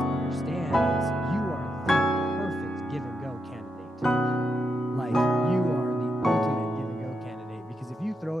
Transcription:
grand piano
Already playing: F#2 C#3 A3 B3 E4 C#5 D#5 F#5 G#5 A5 B5 C#6 D#6
0.70 F#2 C#3 A3 B3 E4 B5
0.74 B4 E5 G#5
1.86 F#2 D#3 A3 C#4 F#4 C#6 E6 G#6
1.90 G#5
4.02 B2 D#3 F#3 C#4 F#4 F#5 B5 D#6 F#6
5.12 B2 D#3 F#3 C#4 F#4 D#6
5.16 D#5 G#5 B5
6.22 A2 E3 A3 D#4 G#4 C#5 F#5 C#6
6.26 A5

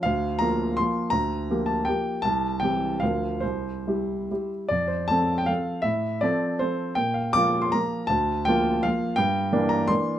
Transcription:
grand piano
0.03 D2 F5
0.39 F3 A#3 F4 A#5
0.77 F3 A#3 F4 C6
1.10 D2 A#5
1.50 F3 A#3 G4
1.66 A5
1.85 F3 A#3 G4 G5
2.22 C2 A5
2.60 E3 C4 G4 G5
3.00 D2 F3 F4 A#4 F5
3.40 C2 C5
3.87 G3 E4 G4
4.31 G3 E4 G4
4.69 F2 D5
4.87 C5
5.08 F3 C4 A4 A5
5.38 G5
5.46 F3 C4 A4 F5
5.82 A2 E5
6.21 F3 C4 A4 D5
6.59 F3 C4 A4 C5
6.95 A#2 G5
7.14 F5
7.33 F3 A#3 F4 D6
7.62 C6
7.72 F3 A#3 F4 A#5
8.07 D2 A5
8.45 F3 A#3 F4 G5
8.83 F3 A#3 F4 F5
9.16 G2 G5
9.53 E3 A#3 D4
9.69 A#5
9.88 E3 A#3 D4 C6

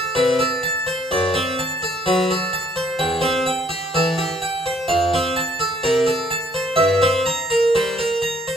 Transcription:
harpsichord
Already playing: A4
0.15 C3 B4
0.39 A4
0.63 A5
0.87 C5
1.11 F#2 D5
1.34 C4 C5
1.59 A5
1.83 A4
2.06 F#3 B4
2.30 A4
2.53 A5
2.76 C5
2.99 E2 G5
3.21 C4 C5
3.46 G5
3.69 G4
3.94 E3 A4
4.18 G4
4.42 G5
4.66 C5
4.88 F2 F5
5.14 C4 C5
5.36 A5
5.59 A4
5.83 C3 A#4
6.07 A4
6.31 A5
6.54 C5
6.76 G2 E5
7.02 C4 C5
7.26 A#5
7.50 A#4
7.75 G3 C5
7.99 A#4
8.22 A#5
8.48 C5

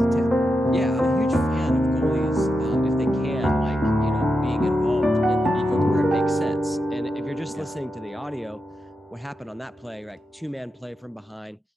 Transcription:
grand piano
Already playing: F2 C3 A#3
0.31 C4
0.65 C3
0.99 C4
1.33 D#2
1.67 C3
2.02 D#3
2.37 G3
2.72 C3
3.07 G3
3.43 D2
3.82 A2
4.21 D3
4.60 F#3
5.03 A2 D5
5.23 F#5
5.45 F#3 A5
5.72 G2
5.79 D3
5.87 G3
5.95 D4
6.03 A#4
6.11 G5

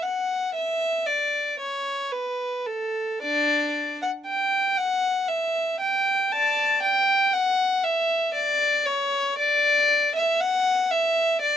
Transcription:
violin
0.02 F#5
0.54 E5
1.06 D5
1.59 C#5
2.12 B4
2.66 A4
3.22 D4 D5
4.02 F#5
4.26 G5
4.77 F#5
5.28 E5
5.80 G5
6.32 D5 A5
6.83 G5
7.33 F#5
7.84 E5
8.34 D5
8.85 C#5
9.38 D5
10.16 E5
10.40 F#5
10.91 E5
11.41 D5

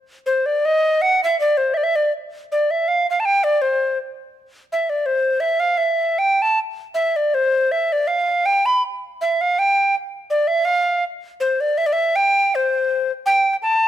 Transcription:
recorder
0.26 C5
0.46 D5
0.65 D#5
1.02 F#5
1.24 E5
1.40 D5
1.57 C5
1.74 D5 E5
1.84 E5
1.96 D5
2.52 D5
2.71 E5
2.88 F5
3.10 F5
3.20 A5
3.25 G5
3.44 D5
3.62 C5
4.72 E5
4.90 D5
5.06 C5
5.40 E5
5.60 F5
5.78 E5
6.19 G5
6.42 A5
6.94 E5
7.16 D5
7.34 C5
7.72 E5
7.92 D5
8.07 F5
8.46 G5
8.66 B5
9.21 E5
9.41 F5
9.59 G5
10.30 D5
10.47 E5
10.65 F5
11.40 C5
11.61 D5
11.78 E5
11.86 D5
11.93 E5
12.16 G5
12.55 C5
13.26 G5
13.53 G5
13.62 A5

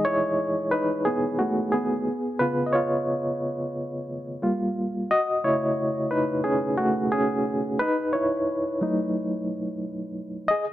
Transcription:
reed electric piano
Already playing: E3 G#3 D#4 G#4 D#5
0.05 E4 C#5
0.71 D#4 B4
1.05 B3 G#4
1.39 A3 F#4
1.72 B3 G#4
2.39 C#3 B3 F4 B4
2.66 D#5
2.73 F4 C#5
4.42 G3 A#3 F4
5.11 F#4 D#5
5.44 C#3 A3 E4 C#5
6.11 D#4 B4
6.44 C#4 G#4
6.77 A3 F#4
7.12 C#4 G#4
7.79 D#4 B4
8.13 E4 C#5
8.81 F#3 A3 D#4
10.48 G#4 D#5

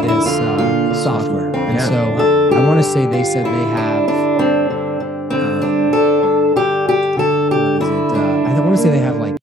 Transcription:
steel-string acoustic guitar
Already playing: F2 D3 A#3 D4
0.03 F4
0.08 E4
0.26 D3 F4
0.58 A#2 F4
0.91 D3
1.54 F2 C4
1.86 D4
2.17 D3 A4
2.49 G2 G4
2.82 D3
3.13 F4
3.43 D3 E4
3.77 D4
4.08 D3 D4
4.39 G2 C4
4.70 D3
5.00 D3
5.30 D3 C4
5.62 D4
5.93 D3 A4
6.23 G2
6.56 D3 G4
6.89 G4
7.17 D3 A4
7.51 G4
7.80 D3 E4
8.14 G2 D4
8.45 D3
8.77 A#3
9.10 D3

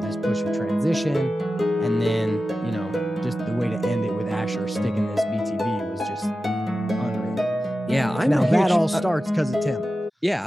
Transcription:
nylon-string guitar
Already playing: E3 G#3 C#5
0.03 E4
0.23 G#3 B4
0.46 E4
0.69 G#3
0.93 E4
1.14 E3 A4
1.40 F#3
1.59 D#4 G#4
1.84 F#3
2.05 F#4 A4
2.27 D#4
2.49 F#3 C#5
2.72 D#4
2.94 E3 B4
3.16 F#3
3.39 D#4
3.61 F#3
3.83 F#4 B4
4.08 D#4
4.31 F#3
4.54 D#4
4.75 G#2 C#5
4.97 G#3
5.17 B3 E5
5.38 E4
5.59 B4 A5
5.79 E4
6.00 B3 G#5
6.22 G#3
6.44 A2 F#5
6.67 F#3
6.89 A3 C#5
7.14 C#4
7.37 B2 D#5
7.64 F#3
7.89 A3
8.15 B3
8.42 E3 D#5
8.70 G#3
8.98 B3
9.26 G#3
9.53 G#4 E5
9.83 B3

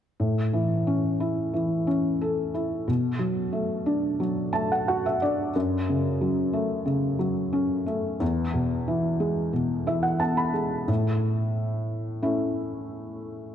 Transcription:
felt piano
0.20 A2
0.53 E3
0.87 C#4
1.20 E4
1.54 E3
1.87 C#4
2.21 A4
2.54 E4
2.88 B2
3.19 F#3
3.53 A3
3.86 D4
4.20 F#3
4.53 A3 A5
4.72 F#5
4.88 F#4 F#5
5.06 E5
5.22 D4 D5
5.56 F#2
5.89 C#3
6.21 F#3
6.53 A3
6.86 C#3
7.19 F#3
7.53 C#4
7.86 A3
8.20 E2
8.54 B2
8.88 E3
9.20 G#3
9.53 B2
9.87 E3 E5
10.03 F#5
10.19 B3 A5
10.37 B5
10.54 G#3
10.88 A2
12.22 A3 C#4 E4

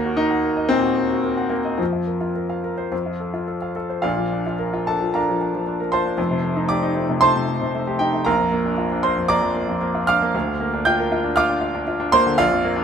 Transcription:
grand piano
Already playing: D#2 A#3 F#4 A#4
0.05 F#4
0.17 D#4 A#4
0.31 F#5
0.44 A#4
0.57 D#5
0.69 A#2 C4
0.83 F#4
0.96 A#4
1.11 F#4
1.24 A#4
1.37 F#5
1.50 A#3 A#4
1.65 D#5
1.78 F2 F3
1.93 F4
2.07 A#4
2.20 F4
2.35 A#4
2.49 F5
2.64 A#4
2.78 C5
2.92 F2
3.06 F4
3.20 A4
3.34 F4
3.47 A4
3.62 F5
3.76 A4
3.90 C5
4.02 A#1 A#2 F4 D5 F5
4.17 F3
4.32 D4
4.46 F4
4.59 A#4
4.73 F4
4.87 D4 A4 A5
5.01 F3
5.14 D4 A#4 F5 A#5
5.29 F3
5.41 D4
5.55 F3
5.67 D4
5.80 A#4
5.92 F4 C5 A5 C6
6.05 D4
6.17 F1 F2
6.31 C3
6.43 A3
6.56 D#4
6.69 G4 D5 D6
6.82 D#4
6.96 A3
7.09 C3
7.21 A3 C5 A5 C6
7.35 C3
7.48 A3
7.61 C3
7.75 A3
7.87 G4
7.99 D#4 G4 G5
8.13 A3
8.25 A#1 A#4 F5 A#5
8.38 F2
8.52 A#3
8.65 D4
8.78 F4
8.91 D4
9.03 A#3 C5 C6
9.16 F2
9.28 A#3 D5 A#5 D6
9.42 F2
9.55 A#3
9.68 F2
9.81 A#3
9.95 F4
10.07 D4 F5 D6 F6
10.22 A#3
10.34 D2
10.47 D3
10.60 A#3
10.74 D4
10.85 F4 G5 G6
10.99 A#4
11.12 F4
11.24 D4
11.36 F4 F5 D6 F6
11.49 D4
11.61 F4
11.75 D4
11.87 F4
12.00 D4
12.12 A#3 C5 C6
12.26 D3
12.38 A#1 F4 D5 F5
12.51 F2
12.65 A#3
12.76 D4

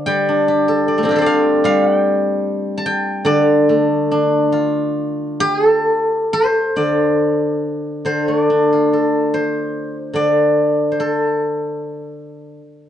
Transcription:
guzheng
Already playing: D3 C5 D5 F5 A5 C6 D6
0.06 G3 G5
0.29 D4
0.48 G4
0.68 A4
0.88 D5
0.98 A3
1.03 C4 D4
1.09 F4 G4
1.16 A4 C5
1.22 D5
1.26 F5
1.64 G3 F5
1.85 F#5
1.98 G5
2.77 A5
2.86 G5
3.25 D3 D5
3.69 A3
4.11 D4
4.52 F4
5.40 G4
5.66 A4
6.33 C5
6.76 D3 D5
8.05 D3 C5
8.28 A3 C#5
8.43 D5
8.50 D4
8.73 F4
8.93 A4
9.34 C5
10.13 D3 D5
10.92 C5
11.00 A4

